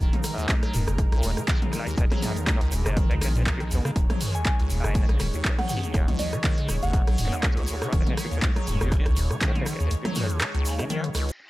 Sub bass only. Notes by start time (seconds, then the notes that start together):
0.00 D#1
0.74 D#1
0.88 F#1
1.12 A#1
1.23 D#1
1.97 D#1
2.72 D#1
2.86 F#1
3.11 C#2
3.22 A#1
3.96 D#1
4.70 D#1
4.84 F#1
5.09 A#1
5.20 D#1
5.94 D#1
6.69 D#1
6.83 F#1
7.07 A#1
7.18 D#1
7.93 D#1
8.67 D#1
8.81 F#1
9.06 A#1
9.17 D#1